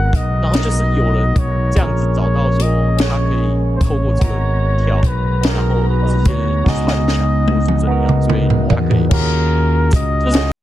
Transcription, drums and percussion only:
0, 0, Header, 1, 2, 480
1, 0, Start_track
1, 0, Key_signature, -6, "minor"
1, 0, Tempo, 816327
1, 1038, Time_signature, 6, 3, 24, 8
1, 6184, End_track
2, 0, Start_track
2, 0, Title_t, "Drums"
2, 77, Note_on_c, 9, 36, 85
2, 86, Note_on_c, 9, 42, 74
2, 135, Note_off_c, 9, 36, 0
2, 145, Note_off_c, 9, 42, 0
2, 315, Note_on_c, 9, 42, 71
2, 323, Note_on_c, 9, 38, 102
2, 374, Note_off_c, 9, 42, 0
2, 381, Note_off_c, 9, 38, 0
2, 799, Note_on_c, 9, 36, 98
2, 800, Note_on_c, 9, 42, 59
2, 858, Note_off_c, 9, 36, 0
2, 858, Note_off_c, 9, 42, 0
2, 1037, Note_on_c, 9, 36, 99
2, 1038, Note_on_c, 9, 42, 78
2, 1096, Note_off_c, 9, 36, 0
2, 1097, Note_off_c, 9, 42, 0
2, 1528, Note_on_c, 9, 42, 77
2, 1586, Note_off_c, 9, 42, 0
2, 1756, Note_on_c, 9, 42, 72
2, 1763, Note_on_c, 9, 38, 101
2, 1815, Note_off_c, 9, 42, 0
2, 1822, Note_off_c, 9, 38, 0
2, 2239, Note_on_c, 9, 36, 95
2, 2241, Note_on_c, 9, 42, 63
2, 2298, Note_off_c, 9, 36, 0
2, 2300, Note_off_c, 9, 42, 0
2, 2478, Note_on_c, 9, 36, 109
2, 2479, Note_on_c, 9, 42, 74
2, 2536, Note_off_c, 9, 36, 0
2, 2538, Note_off_c, 9, 42, 0
2, 2957, Note_on_c, 9, 36, 90
2, 2965, Note_on_c, 9, 42, 77
2, 3016, Note_off_c, 9, 36, 0
2, 3024, Note_off_c, 9, 42, 0
2, 3196, Note_on_c, 9, 42, 76
2, 3203, Note_on_c, 9, 38, 108
2, 3254, Note_off_c, 9, 42, 0
2, 3262, Note_off_c, 9, 38, 0
2, 3678, Note_on_c, 9, 42, 64
2, 3679, Note_on_c, 9, 36, 99
2, 3736, Note_off_c, 9, 42, 0
2, 3738, Note_off_c, 9, 36, 0
2, 3917, Note_on_c, 9, 36, 101
2, 3923, Note_on_c, 9, 38, 53
2, 3976, Note_off_c, 9, 36, 0
2, 3982, Note_off_c, 9, 38, 0
2, 4043, Note_on_c, 9, 38, 49
2, 4102, Note_off_c, 9, 38, 0
2, 4163, Note_on_c, 9, 38, 60
2, 4222, Note_off_c, 9, 38, 0
2, 4396, Note_on_c, 9, 48, 74
2, 4455, Note_off_c, 9, 48, 0
2, 4518, Note_on_c, 9, 47, 61
2, 4577, Note_off_c, 9, 47, 0
2, 4756, Note_on_c, 9, 45, 68
2, 4815, Note_off_c, 9, 45, 0
2, 4878, Note_on_c, 9, 45, 90
2, 4937, Note_off_c, 9, 45, 0
2, 4999, Note_on_c, 9, 43, 78
2, 5058, Note_off_c, 9, 43, 0
2, 5116, Note_on_c, 9, 43, 100
2, 5175, Note_off_c, 9, 43, 0
2, 5238, Note_on_c, 9, 43, 81
2, 5297, Note_off_c, 9, 43, 0
2, 5356, Note_on_c, 9, 49, 110
2, 5358, Note_on_c, 9, 36, 119
2, 5415, Note_off_c, 9, 49, 0
2, 5417, Note_off_c, 9, 36, 0
2, 5838, Note_on_c, 9, 36, 98
2, 5846, Note_on_c, 9, 42, 84
2, 5897, Note_off_c, 9, 36, 0
2, 5905, Note_off_c, 9, 42, 0
2, 6078, Note_on_c, 9, 42, 81
2, 6085, Note_on_c, 9, 38, 117
2, 6137, Note_off_c, 9, 42, 0
2, 6144, Note_off_c, 9, 38, 0
2, 6184, End_track
0, 0, End_of_file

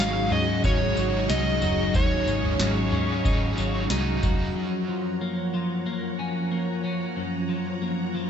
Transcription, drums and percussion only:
0, 0, Header, 1, 2, 480
1, 0, Start_track
1, 0, Key_signature, -6, "major"
1, 0, Tempo, 652174
1, 1436, Time_signature, 4, 2, 24, 8
1, 6105, End_track
2, 0, Start_track
2, 0, Title_t, "Drums"
2, 230, Note_on_c, 9, 43, 67
2, 304, Note_off_c, 9, 43, 0
2, 469, Note_on_c, 9, 43, 65
2, 469, Note_on_c, 9, 54, 62
2, 471, Note_on_c, 9, 36, 93
2, 543, Note_off_c, 9, 43, 0
2, 543, Note_off_c, 9, 54, 0
2, 544, Note_off_c, 9, 36, 0
2, 714, Note_on_c, 9, 54, 59
2, 788, Note_off_c, 9, 54, 0
2, 953, Note_on_c, 9, 38, 120
2, 954, Note_on_c, 9, 54, 93
2, 1027, Note_off_c, 9, 38, 0
2, 1028, Note_off_c, 9, 54, 0
2, 1191, Note_on_c, 9, 43, 68
2, 1191, Note_on_c, 9, 54, 66
2, 1264, Note_off_c, 9, 43, 0
2, 1264, Note_off_c, 9, 54, 0
2, 1430, Note_on_c, 9, 43, 112
2, 1430, Note_on_c, 9, 54, 68
2, 1432, Note_on_c, 9, 36, 115
2, 1504, Note_off_c, 9, 43, 0
2, 1504, Note_off_c, 9, 54, 0
2, 1506, Note_off_c, 9, 36, 0
2, 1674, Note_on_c, 9, 54, 68
2, 1748, Note_off_c, 9, 54, 0
2, 1794, Note_on_c, 9, 43, 77
2, 1868, Note_off_c, 9, 43, 0
2, 1910, Note_on_c, 9, 38, 115
2, 1911, Note_on_c, 9, 54, 77
2, 1984, Note_off_c, 9, 38, 0
2, 1984, Note_off_c, 9, 54, 0
2, 2150, Note_on_c, 9, 43, 73
2, 2223, Note_off_c, 9, 43, 0
2, 2393, Note_on_c, 9, 36, 96
2, 2394, Note_on_c, 9, 43, 65
2, 2394, Note_on_c, 9, 54, 66
2, 2466, Note_off_c, 9, 36, 0
2, 2467, Note_off_c, 9, 43, 0
2, 2467, Note_off_c, 9, 54, 0
2, 2632, Note_on_c, 9, 54, 62
2, 2705, Note_off_c, 9, 54, 0
2, 2870, Note_on_c, 9, 38, 120
2, 2871, Note_on_c, 9, 54, 98
2, 2944, Note_off_c, 9, 38, 0
2, 2945, Note_off_c, 9, 54, 0
2, 3112, Note_on_c, 9, 43, 69
2, 3112, Note_on_c, 9, 54, 74
2, 3114, Note_on_c, 9, 36, 103
2, 3186, Note_off_c, 9, 43, 0
2, 3186, Note_off_c, 9, 54, 0
2, 3188, Note_off_c, 9, 36, 0
2, 6105, End_track
0, 0, End_of_file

